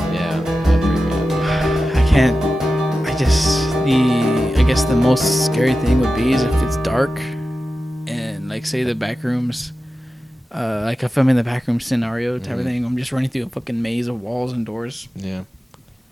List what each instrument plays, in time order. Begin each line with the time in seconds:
Already playing: nylon-string guitar G#3 D4 F#4
0.00 nylon-string guitar E3, cavaquinho E4 G#4 B4 D5, pandeiro, tamborim, shaker, surdo
0.16 cavaquinho G#4 B4 D5, pandeiro, shaker
0.30 muted cavaquinho stroke, pandeiro, shaker
0.45 nylon-string guitar E3, cavaquinho G#4 B4 D5, pandeiro, tamborim, shaker, surdo
0.65 nylon-string guitar B2 E3 G#3 D4 F#4, pandeiro, tamborim, shaker, surdo
0.81 nylon-string guitar G#3 D4 F#4, cavaquinho G#4 B4 D5, pandeiro, shaker
0.95 cavaquinho E4 G#4 B4 D5, pandeiro, shaker
1.10 nylon-string guitar A#3 D4 G4, cavaquinho G#4 B4 D5, pandeiro, tamborim, shaker, surdo
1.29 nylon-string guitar D#3, cavaquinho D4 G4 D5 D#5, pandeiro, shaker, surdo
1.47 cavaquinho G4 D5 D#5, pandeiro, shaker
1.61 nylon-string guitar A#3 D4 G4, cavaquinho D4 G4 D5 D#5, pandeiro, tamborim, shaker, surdo
1.76 muted cavaquinho stroke, pandeiro, tamborim, shaker, surdo
1.95 nylon-string guitar A#2 D#3, cavaquinho D4 G4 D5 D#5, pandeiro, shaker, surdo
2.12 nylon-string guitar A#3 D4 G4, cavaquinho G4 D5 D#5, pandeiro, tamborim, shaker
2.26 pandeiro
2.41 nylon-string guitar A#3 D4 G4, cavaquinho G4 D5 D#5, pandeiro, tamborim, shaker, surdo
2.60 nylon-string guitar D#3 A#3 D4 G4, cavaquinho D4 G4 D5 D#5, pandeiro, tamborim, shaker, surdo
2.77 cavaquinho G4 D5 D#5, pandeiro, shaker
2.92 nylon-string guitar A#3 D4 G4, muted cavaquinho stroke, pandeiro
3.07 nylon-string guitar D#3, cavaquinho G4 D5 D#5, pandeiro, tamborim, shaker, surdo
3.25 nylon-string guitar A#2 D#3 A#3 D4 G4, pandeiro, tamborim, shaker, surdo
3.43 nylon-string guitar A#3 D4 G4, cavaquinho G4 D5 D#5, pandeiro, shaker
3.57 cavaquinho D4 G4 D5 D#5, pandeiro, shaker
3.72 nylon-string guitar A#3 D4 G4, cavaquinho G4 D5 D#5, pandeiro, tamborim, shaker, surdo
3.90 nylon-string guitar D#3, cavaquinho D4 G4 D5 D#5, pandeiro, shaker, surdo
4.08 cavaquinho G4 D5 D#5, pandeiro, shaker
4.22 nylon-string guitar A#3 D4 G4, cavaquinho D4 G4 D5 D#5, pandeiro, tamborim, shaker
4.37 muted cavaquinho stroke, pandeiro, tamborim, shaker, surdo
4.55 nylon-string guitar A#2 D#3, cavaquinho D4 G4 D5 D#5, pandeiro, shaker, surdo
4.73 nylon-string guitar A#3 D4 G4, cavaquinho G4 D5 D#5, pandeiro, tamborim, shaker
4.86 nylon-string guitar A#3 D4 G4, pandeiro, shaker
5.02 nylon-string guitar A#3 D4 G4, cavaquinho G4 D5 D#5, pandeiro, tamborim, shaker, surdo
5.20 nylon-string guitar D#3 A#3 D4 G4, cavaquinho D4 G4 D5 D#5, pandeiro, tamborim, shaker, surdo
5.38 cavaquinho G4 D5 D#5, pandeiro, shaker
5.52 nylon-string guitar A#3 D4 G4, muted cavaquinho stroke, pandeiro, shaker
5.66 nylon-string guitar D#3, cavaquinho G4 D5 D#5, pandeiro, tamborim, shaker, surdo
5.86 nylon-string guitar A#2 D#3 A#3 D4 G4, pandeiro, tamborim, shaker, surdo
6.03 nylon-string guitar A#2, cavaquinho G4 D5 D#5, pandeiro, shaker
6.16 nylon-string guitar C3, cavaquinho D4 G4 D5 D#5, pandeiro
6.31 nylon-string guitar D3 A#3 D4 G4, cavaquinho G4 D5 D#5, pandeiro, tamborim, shaker, surdo
6.47 nylon-string guitar D#3, cavaquinho G4, surdo
6.52 nylon-string guitar D#3 A#3, cavaquinho D5 D#5
6.62 nylon-string guitar G4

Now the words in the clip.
Yeah, that'd freak me out too. I can't. I just the I guess the most scary thing would be is if it's dark, and like say the back rooms, uh, like if I'm in the back room scenario type Mhm. of thing, I'm just running through a fucking maze of walls and doors, Yeah.